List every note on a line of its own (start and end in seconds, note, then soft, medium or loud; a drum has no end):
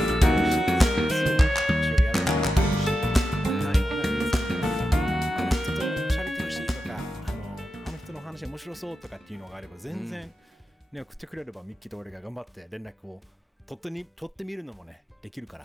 0.00 0.12 G3 medium
0.00 0.12 A#3 medium
0.00 0.12 D4 medium
0.00 0.12 F4 medium
0.00 0.12 G4 medium
0.00 0.24 A4 loud
0.08 0.18 A#1 medium
0.08 closed hi-hat medium
0.22 0.57 D#2 medium
0.22 0.95 F#3 medium
0.22 0.95 C#4 medium
0.22 0.95 D#4 medium
0.22 0.83 F#4 loud
0.22 0.95 A#4 medium
0.22 0.95 F5 medium
0.22 kick loud
0.22 closed hi-hat loud
0.22 muted conga soft
0.22 low conga medium
0.38 closed hi-hat soft
0.38 high conga medium
0.51 closed hi-hat medium
0.51 muted conga soft
0.67 0.77 F2 loud
0.67 closed hi-hat medium
0.80 1.13 A#4 loud
0.80 kick loud
0.80 snare loud
0.80 clap medium
0.80 muted conga soft
0.97 1.07 D#2 loud
1.10 1.45 D#3 loud
1.10 1.40 C5 loud
1.10 closed hi-hat medium
1.10 muted conga soft
1.10 high conga soft
1.26 closed hi-hat medium
1.26 low conga medium
1.39 2.24 C#5 loud
1.39 kick loud
1.39 clap medium
1.39 muted conga soft
1.56 clap medium
1.69 1.91 D#2 loud
1.69 high conga medium
1.98 kick loud
1.98 muted conga soft
2.14 2.25 F2 medium
2.14 clap medium
2.14 high conga medium
2.26 2.40 D#2 medium
2.26 2.47 F#3 medium
2.26 2.47 C#4 medium
2.26 2.47 D#4 medium
2.26 2.47 F4 medium
2.26 2.47 A#4 loud
2.26 clap loud
2.26 muted conga soft
2.26 low conga medium
2.44 2.54 G#1 medium
2.44 clap medium
2.57 2.92 G1 loud
2.57 3.30 G3 medium
2.57 2.66 G3 medium
2.57 3.30 A#3 medium
2.57 3.30 D4 medium
2.57 3.30 F4 medium
2.57 3.30 A4 loud
2.57 kick loud
2.57 crash medium
2.57 low conga medium
2.72 closed hi-hat soft
2.72 high conga medium
2.86 3.41 A4 medium
2.86 muted clean electric guitar stroke medium
2.86 closed hi-hat medium
3.03 3.13 A#1 medium
3.03 3.10 A#3 medium
3.03 closed hi-hat soft
3.14 kick loud
3.14 snare loud
3.14 clap medium
3.14 muted conga soft
3.32 3.47 G1 loud
3.32 closed hi-hat soft
3.44 3.80 G2 loud
3.44 3.55 C4 medium
3.44 3.73 A4 medium
3.44 closed hi-hat medium
3.44 muted conga soft
3.44 high conga soft
3.61 closed hi-hat medium
3.61 low conga medium
3.74 4.64 A#4 loud
3.74 kick loud
3.74 closed hi-hat medium
3.91 3.98 D4 medium
4.04 4.26 D2 loud
4.04 muted clean electric guitar stroke soft
4.04 closed hi-hat medium
4.04 muted conga soft
4.04 high conga medium
4.20 4.28 A#3 medium
4.20 closed hi-hat medium
4.33 kick loud
4.33 snare loud
4.33 clap medium
4.49 4.60 F2 medium
4.49 closed hi-hat soft
4.49 high conga medium
4.62 4.76 A1 medium
4.62 4.82 G3 medium
4.62 4.82 A#3 medium
4.62 4.72 A#3 medium
4.62 4.82 D4 medium
4.62 4.82 F4 medium
4.62 4.92 A4 medium
4.62 4.82 A4 medium
4.62 open hi-hat medium
4.62 low conga medium
4.79 4.89 A#1 loud
4.79 closed hi-hat medium
4.91 5.27 D#2 loud
4.91 5.65 F#3 medium
4.91 5.65 C#4 medium
4.91 5.65 D#4 medium
4.91 5.02 D#4 medium
4.91 5.53 F#4 loud
4.91 5.65 A#4 medium
4.91 5.65 F5 medium
4.91 kick loud
4.91 closed hi-hat loud
4.91 muted conga soft
4.91 low conga medium
5.08 closed hi-hat soft
5.08 high conga medium
5.22 muted clean electric guitar stroke soft
5.22 closed hi-hat medium
5.38 5.48 F2 medium
5.38 5.45 A#3 medium
5.38 closed hi-hat soft
5.51 5.83 A#4 loud
5.51 kick loud
5.51 snare loud
5.51 clap medium
5.68 5.78 D#2 medium
5.68 closed hi-hat soft
5.80 6.15 D#3 loud
5.80 5.90 C4 medium
5.80 6.12 C5 loud
5.80 closed hi-hat medium
5.80 muted conga soft
5.80 high conga soft
5.96 closed hi-hat medium
5.96 low conga medium
6.10 6.99 C#5 loud
6.10 kick loud
6.10 closed hi-hat medium
6.10 muted conga soft
6.27 6.34 C#4 medium
6.27 closed hi-hat soft
6.39 6.62 D#2 loud
6.39 muted clean electric guitar stroke soft
6.39 closed hi-hat medium
6.39 muted conga soft
6.39 high conga medium
6.56 6.63 A#3 medium
6.56 closed hi-hat medium
6.69 kick loud
6.69 snare loud
6.69 clap medium
6.85 6.95 F2 medium
6.85 closed hi-hat soft
6.85 high conga medium
6.97 7.11 F#1 medium
6.97 7.17 F#3 loud
6.97 7.08 A#3 medium
6.97 7.17 C#4 medium
6.97 7.17 D#4 medium
6.97 7.17 F4 medium
6.97 7.18 A#4 loud
6.97 open hi-hat medium
6.97 muted conga soft
6.97 low conga medium
7.15 7.24 G#1 loud
7.15 closed hi-hat medium
7.27 7.63 G1 loud
7.27 8.00 G3 loud
7.27 7.37 G3 medium
7.27 8.00 A#3 medium
7.27 8.01 D4 medium
7.27 8.01 F4 medium
7.27 8.01 A4 loud
7.27 kick loud
7.27 closed hi-hat loud
7.27 muted conga soft
7.27 low conga medium
7.43 closed hi-hat soft
7.43 high conga medium
7.57 8.13 A4 medium
7.57 muted clean electric guitar stroke soft
7.57 closed hi-hat medium
7.74 7.83 A#1 medium
7.74 7.81 A#3 medium
7.74 closed hi-hat soft
7.85 kick loud
7.85 snare loud
7.85 clap medium
7.85 muted conga soft
8.02 8.17 G1 loud
8.02 closed hi-hat soft
8.16 8.50 G2 loud
8.16 8.25 C4 medium
8.16 9.37 A4 loud
8.16 closed hi-hat medium
8.16 muted conga soft
8.16 high conga soft
8.32 closed hi-hat medium
8.32 low conga medium
8.45 kick loud
8.45 closed hi-hat medium
8.45 muted conga soft
8.62 8.69 D4 medium
8.62 closed hi-hat soft
8.75 8.97 D2 loud
8.75 muted clean electric guitar stroke soft
8.75 closed hi-hat medium
8.75 muted conga soft
8.75 high conga medium
8.91 8.99 A#3 medium
8.91 closed hi-hat medium
9.04 kick loud
9.04 snare loud
9.04 clap medium
9.04 muted conga soft
9.20 9.30 F2 medium
9.20 high conga medium
9.33 9.46 A1 medium
9.33 9.53 G3 medium
9.33 9.53 A#3 medium
9.33 9.43 A#3 medium
9.33 9.53 D4 medium
9.33 9.53 F4 medium
9.33 9.53 A4 medium
9.33 9.66 A#4 loud
9.33 open hi-hat medium
9.33 muted conga soft
9.33 low conga medium
9.50 9.60 A#1 medium
9.50 closed hi-hat medium
9.63 9.98 D#2 loud
9.63 10.36 F#3 medium
9.63 10.36 C#4 medium
9.63 10.36 D#4 medium
9.63 9.72 D#4 medium
9.63 10.36 F4 medium
9.63 10.25 G#4 loud
9.63 10.36 A#4 medium
9.63 kick loud
9.63 closed hi-hat loud
9.63 muted conga soft
9.63 low conga medium
9.79 closed hi-hat soft
9.79 high conga medium
9.92 muted clean electric guitar stroke soft
9.92 closed hi-hat medium
9.92 muted conga soft
10.09 10.19 F2 medium
10.09 10.16 F4 medium
10.09 closed hi-hat soft
10.22 10.52 F#4 loud
10.22 kick loud
10.22 snare loud
10.22 clap medium
10.38 10.48 D#2 loud
10.38 closed hi-hat soft
10.51 10.86 D#3 medium
10.51 10.61 F#4 medium
10.51 11.65 F#4 medium
10.51 closed hi-hat medium
10.51 high conga soft
10.67 closed hi-hat medium
10.67 low conga medium
10.81 kick loud
10.81 closed hi-hat loud
10.81 muted conga soft
10.97 11.05 D#4 medium
10.97 closed hi-hat soft
11.10 11.32 D#2 medium
11.10 muted clean electric guitar stroke soft
11.10 closed hi-hat medium
11.10 high conga medium
11.26 11.34 A#3 medium
11.26 closed hi-hat medium
11.39 kick loud
11.39 snare loud
11.39 clap medium
11.39 muted conga soft
11.56 11.66 F2 medium
11.56 closed hi-hat soft
11.56 high conga medium
11.68 11.81 G#1 medium
11.68 11.88 F#3 medium
11.68 11.88 C#4 medium
11.68 11.78 C#4 medium
11.68 11.88 D#4 medium
11.68 11.88 F4 medium
11.68 11.88 C#5 loud
11.68 open hi-hat medium
11.68 muted conga soft
11.68 low conga medium
11.85 11.95 A#1 medium
11.85 closed hi-hat medium